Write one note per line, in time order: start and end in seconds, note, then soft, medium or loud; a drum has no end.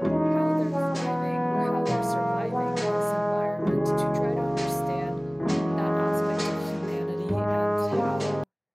0.00 3.63 B2 soft
0.00 3.57 E3 soft
0.00 1.50 G#3 soft
0.00 0.23 C#5 soft
0.05 1.81 E2 medium
0.05 3.65 C#4 soft
0.05 0.71 D#4 loud
0.05 3.67 G#4 soft
0.05 brush sweep soft
0.70 0.99 C#4 medium
0.94 1.90 B3 medium
0.94 snare soft
0.94 hi-hat pedal soft
1.51 3.61 G#3 soft
1.51 3.66 E4 soft
1.85 3.63 B1 medium
1.85 2.53 A#3 medium
1.85 brush sweep soft
1.85 snare soft
2.51 2.83 B3 medium
2.76 snare soft
2.76 hi-hat pedal soft
2.81 3.55 G#3 medium
3.59 5.38 E3 soft
3.59 5.41 G#3 soft
3.65 5.43 C#2 medium
3.65 5.46 B2 soft
3.65 5.47 C#4 soft
3.65 brush sweep soft
3.69 4.34 G#3 medium
3.69 5.49 G#4 soft
4.32 5.21 A#3 medium
4.57 snare soft
4.57 hi-hat pedal soft
5.40 7.25 E3 soft
5.40 7.26 G#3 soft
5.45 7.24 F#2 medium
5.45 7.27 A#3 soft
5.45 7.29 C#4 soft
5.45 brush sweep soft
5.45 snare soft
5.50 6.98 G#3 loud
5.50 7.30 F#4 soft
6.38 7.10 A#4 soft
6.38 snare soft
6.38 hi-hat pedal medium
6.83 7.47 G#4 soft
7.28 8.44 G#2 medium
7.28 7.95 G#3 medium
7.28 brush sweep soft
7.91 8.44 D3 soft
7.91 8.44 G#3 soft
7.91 8.44 A#3 soft
7.91 8.23 A#3 medium
7.91 8.44 C4 soft
7.91 8.44 G4 soft
8.20 8.44 G#3 medium
8.20 snare soft
8.20 hi-hat pedal soft